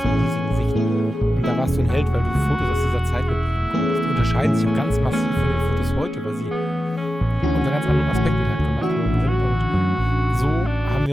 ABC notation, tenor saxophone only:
X:1
M:4/4
L:1/8
Q:"Swing 16ths" 1/4=65
K:A
V:1 name="Tenor saxophone"
C2 z E F3 E- | E2 C C2 z B, C- | C3 E F3 D |]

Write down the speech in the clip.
der hiesigen Sicht. Und da warst du ein Held, weil du Fotos aus dieser Zeit mitbringen konntest. Die unterscheiden sich auch ganz massiv von den Fotos heute, weil sie unter ganz anderen Aspekten halt gemacht worden sind. Und so haben wir